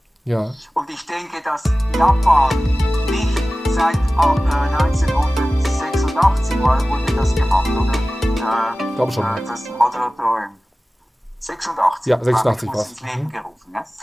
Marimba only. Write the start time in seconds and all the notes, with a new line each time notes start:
1.94 A3 B3 E4
2.51 A3 B3 D4
3.08 A3 B3 E4
3.65 A3 B3 E4
4.22 C4 D4 E4
4.79 C4 D4 E4
5.37 C4 D4 G4
5.94 C4 D4 E4
6.51 A3 B3 E4
7.08 A3 B3 G4
7.65 A3 B3 E4
8.22 A3 B3 E4
8.79 G3 C4 D4
9.36 G3 C4 E4
9.94 G3 C4 D4
10.51 G3 C4 E4